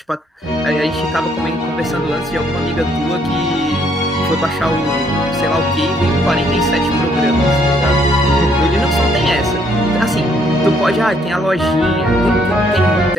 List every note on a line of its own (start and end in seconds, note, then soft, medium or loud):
0.43 0.83 D#2 soft
0.43 0.67 A#3 soft
0.43 0.67 D#4 soft
0.43 0.66 F#4 soft
0.43 0.65 A#4 soft
0.43 0.87 D#5 soft
0.66 0.89 A#3 soft
0.66 0.89 D#4 soft
0.66 0.90 F#4 soft
0.66 0.90 A#4 soft
0.89 1.30 D#2 soft
0.89 1.13 A#3 soft
0.89 1.13 D#4 soft
0.89 1.13 F#4 soft
0.89 1.13 A#4 soft
0.89 1.36 A#5 medium
1.15 1.37 A#3 soft
1.15 1.36 D#4 soft
1.15 1.36 F#4 soft
1.15 1.37 A#4 soft
1.37 1.76 D#2 soft
1.37 1.76 D#2 medium
1.37 1.61 A#3 soft
1.37 1.60 D#4 soft
1.37 1.60 F#4 soft
1.37 1.60 A#4 soft
1.37 1.45 G#5 soft
1.60 1.84 A#3 soft
1.60 1.84 D#4 soft
1.60 1.84 F#4 soft
1.60 1.83 A#4 soft
1.60 1.68 F#5 soft
1.82 2.22 F1 medium
1.82 2.22 F2 soft
1.82 2.07 D4 soft
1.82 2.06 G#4 soft
1.82 2.06 A#4 soft
1.82 1.90 F5 soft
1.86 2.07 A#3 soft
2.07 2.30 A#3 soft
2.07 2.30 D4 soft
2.07 2.30 G#4 soft
2.07 2.30 A#4 soft
2.07 2.30 G#5 soft
2.30 2.70 F1 soft
2.30 2.69 F2 soft
2.30 2.54 A#3 soft
2.30 2.54 D4 soft
2.30 2.53 G#4 soft
2.30 2.53 A#4 soft
2.30 2.76 F5 medium
2.54 2.76 A#3 soft
2.54 2.77 D4 soft
2.54 2.77 G#4 soft
2.54 2.76 A#4 soft
2.77 3.16 D#2 medium
2.77 3.16 D#2 soft
2.77 3.00 A#3 soft
2.77 3.00 D#4 soft
2.77 3.00 F#4 soft
2.77 3.00 A#4 soft
2.77 3.22 F#5 medium
3.01 3.22 A#3 soft
3.01 3.23 D#4 soft
3.01 3.23 F#4 soft
3.01 3.21 A#4 soft
3.23 3.62 F#1 soft
3.23 3.62 F#2 medium
3.23 3.45 A#3 soft
3.23 3.46 C#4 soft
3.23 3.46 F#4 soft
3.23 3.45 A#4 soft
3.23 3.69 F#5 medium
3.46 3.69 A#3 soft
3.46 3.69 C#4 soft
3.46 3.70 F#4 soft
3.46 3.69 A#4 soft
3.70 4.09 F#1 medium
3.70 4.09 F#2 medium
3.70 3.92 A#3 soft
3.70 3.93 C#4 soft
3.70 3.93 F#4 soft
3.70 3.92 A#4 soft
3.70 4.15 C#6 medium
3.93 4.15 A#3 soft
3.93 4.16 C#4 soft
3.93 4.16 F#4 soft
3.93 4.16 A#4 soft
4.15 4.55 F#1 soft
4.15 4.55 F#2 medium
4.15 4.39 A#3 soft
4.15 4.39 C#4 soft
4.15 4.40 F#4 soft
4.15 4.40 A#4 soft
4.15 4.39 B5 medium
4.39 4.63 A#3 soft
4.39 4.61 C#4 soft
4.39 4.64 F#4 soft
4.39 4.64 A#4 soft
4.39 4.47 A#5 medium
4.62 5.01 G#1 medium
4.62 5.01 G#2 medium
4.62 4.84 B3 soft
4.62 4.85 C#4 soft
4.62 4.86 F4 soft
4.62 4.86 C#5 soft
4.62 4.85 G#5 medium
4.85 5.08 B3 soft
4.85 5.08 C#4 soft
4.85 5.09 F4 soft
4.85 5.09 C#5 soft
4.85 5.08 B5 medium
5.08 5.47 G#1 medium
5.08 5.47 G#2 medium
5.08 5.31 B3 soft
5.08 5.31 C#4 soft
5.08 5.32 F4 soft
5.08 5.32 C#5 soft
5.08 5.53 G#5 medium
5.33 5.54 B3 soft
5.33 5.54 C#4 soft
5.33 5.55 F4 soft
5.33 5.54 C#5 soft
5.54 5.92 F#1 medium
5.54 5.92 F#2 medium
5.54 5.78 A#3 medium
5.54 5.78 C#4 medium
5.54 5.77 F#4 soft
5.54 5.77 C#5 soft
5.54 6.00 A#5 medium
5.79 6.00 A#3 soft
5.79 6.00 C#4 soft
5.79 6.00 F#4 soft
5.79 6.00 C#5 soft
5.99 6.37 F1 medium
5.99 6.37 F2 medium
5.99 6.22 A#3 medium
5.99 6.22 D4 medium
5.99 6.23 G#4 medium
5.99 6.22 A#4 medium
5.99 6.44 F5 medium
6.23 6.45 A#3 medium
6.23 6.45 D4 medium
6.23 6.44 G#4 medium
6.23 6.45 A#4 soft
6.44 6.83 F1 medium
6.44 6.83 F2 medium
6.44 6.66 A#3 soft
6.44 6.66 D4 soft
6.44 6.67 G#4 medium
6.44 6.67 A#4 medium
6.44 6.90 A#5 medium
6.67 6.89 A#3 medium
6.67 6.90 D4 medium
6.67 6.90 G#4 soft
6.67 6.90 A#4 soft
6.90 7.28 D#2 medium
6.90 7.29 D#2 medium
6.90 7.12 A#3 medium
6.90 7.12 D#4 medium
6.90 7.11 F#4 soft
6.90 7.11 A#4 soft
6.90 6.99 G#5 medium
7.12 7.35 A#3 soft
7.12 7.35 D#4 medium
7.12 7.35 F#4 soft
7.12 7.35 A#4 soft
7.12 7.35 F#5 medium
7.36 7.74 C#2 medium
7.36 7.58 F3 medium
7.36 7.58 F4 medium
7.36 7.58 G#4 medium
7.36 7.58 C#5 medium
7.36 7.81 F5 medium
7.59 7.81 F3 soft
7.59 7.80 F4 soft
7.59 7.81 G#4 medium
7.59 7.81 C#5 soft
7.81 8.19 C#2 medium
7.81 8.20 C#2 medium
7.81 8.03 F3 medium
7.81 8.04 F4 medium
7.81 8.04 G#4 medium
7.81 8.04 C#5 medium
7.81 8.27 B5 medium
8.04 8.25 F3 soft
8.04 8.25 F4 medium
8.04 8.27 G#4 soft
8.04 8.26 C#5 soft
8.26 8.65 C#2 medium
8.26 8.47 F3 soft
8.26 8.47 F4 medium
8.26 8.49 G#4 soft
8.26 8.49 C#5 soft
8.26 8.49 A#5 medium
8.48 8.71 F3 medium
8.48 8.70 F4 soft
8.48 8.72 G#4 soft
8.48 8.72 C#5 soft
8.48 8.72 G#5 medium
8.72 9.16 D2 medium
8.72 9.16 F3 medium
8.72 9.15 F4 soft
8.72 9.16 G#4 soft
8.72 9.16 A#4 soft
8.72 9.18 F5 medium
9.18 9.64 A#1 medium
9.18 9.65 A#2 medium
9.18 9.65 F#3 soft
9.18 9.66 D#4 soft
9.18 9.66 F#4 medium
9.18 9.64 A#4 soft
9.18 9.42 A#5 medium
9.40 9.64 F#5 medium
9.65 10.12 A#1 soft
9.65 10.13 A#2 soft
9.65 10.14 G#3 soft
9.65 10.13 D4 soft
9.65 10.13 F4 soft
9.65 10.11 A#4 soft
9.65 10.13 F5 medium
10.13 11.36 D#2 soft
10.13 10.82 D#3 medium
10.13 11.36 D#3 medium
10.13 11.36 F#3 soft
10.13 11.39 D#4 soft
10.13 11.38 F#4 soft
10.13 11.35 A#4 soft
10.13 11.34 D#5 medium
11.57 11.66 D#2 medium
11.57 11.67 D#2 medium
11.57 11.80 D#3 medium
11.57 11.85 D#3 medium
11.57 11.81 D#3 soft
11.57 11.80 D#4 medium
11.57 11.84 D#4 medium
11.57 11.70 D#5 medium
11.57 11.81 D#5 medium
11.80 11.91 F#1 medium
11.80 11.89 F#2 soft
11.80 12.05 F#3 medium
11.80 12.04 F#3 medium
11.80 12.06 F#3 medium
11.80 11.88 F#4 soft
11.80 12.04 F#4 medium
11.80 11.92 F#5 medium
11.80 12.08 F#5 medium
12.03 12.28 A#1 medium
12.03 12.28 A#2 medium
12.03 12.28 A#3 medium
12.03 12.15 A#3 medium
12.03 12.27 A#4 medium
12.03 12.30 A#4 medium
12.03 12.49 A#4 soft
12.03 12.14 A#5 medium
12.03 12.29 A#5 medium
12.07 12.30 A#3 medium
12.26 12.52 F#1 medium
12.26 12.52 F#2 medium
12.26 12.38 F#3 medium
12.26 12.51 F#3 soft
12.26 12.38 F#3 soft
12.26 12.50 F#4 medium
12.26 12.51 F#4 medium
12.26 12.52 F#5 medium
12.26 12.35 F#5 medium
12.50 12.61 G#1 medium
12.50 12.60 G#2 medium
12.50 12.62 G#3 medium
12.50 12.63 G#3 medium
12.50 12.75 G#3 medium
12.50 12.74 G#4 medium
12.50 12.62 G#4 medium
12.50 12.98 D#5 medium
12.50 12.74 G#5 medium
12.50 12.75 G#5 medium
12.72 12.84 F#1 medium
12.72 12.83 F#2 medium
12.72 12.84 F#3 medium
12.72 12.98 F#3 soft
12.72 12.97 F#4 medium
12.72 12.99 F#4 medium
12.72 12.96 F#5 medium
12.72 12.99 F#5 medium
12.77 12.99 F#3 medium
12.96 13.07 F1 medium
12.96 13.06 F2 medium
12.96 13.07 F3 medium
12.96 13.09 F3 medium
12.96 13.04 F4 medium
12.96 13.15 F4 medium
12.96 13.15 D5 medium
12.96 13.15 F5 medium
13.00 13.15 F3 medium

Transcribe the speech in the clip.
Tipo, a, a gente tava conversando antes de alguma amiga tua que foi baixar o, sei lá o que, e veio 47 programas, tá ligado? No Linux não tem essa. Assim, tu pode, ah, tem a lojinha, tem, tem, tem-